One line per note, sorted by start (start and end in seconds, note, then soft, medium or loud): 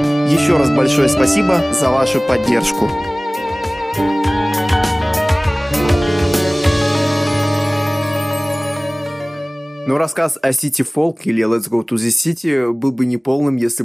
0.00 1.12 D3 medium
0.00 0.38 D5 medium
0.37 0.78 E5 medium
0.76 1.19 D5 medium
1.17 2.41 G3 soft
1.17 2.41 D4 soft
1.17 1.60 E5 medium
1.59 2.00 D5 medium
2.00 2.47 C5 soft
2.45 3.92 G3 soft
2.45 3.92 D4 soft
2.45 5.68 A#4 soft
3.97 5.67 G3 soft
3.97 5.67 D4 soft
5.68 9.96 D3 soft
5.68 9.94 D5 soft
5.76 10.01 A3 soft
5.80 10.05 F4 soft
5.85 5.89 A4 soft
5.90 5.93 D5 soft
5.94 10.19 F5 soft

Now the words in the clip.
Еще раз большое спасибо за вашу поддержку. Но рассказ о City Folk или Let's Go to the City был бы неполным, если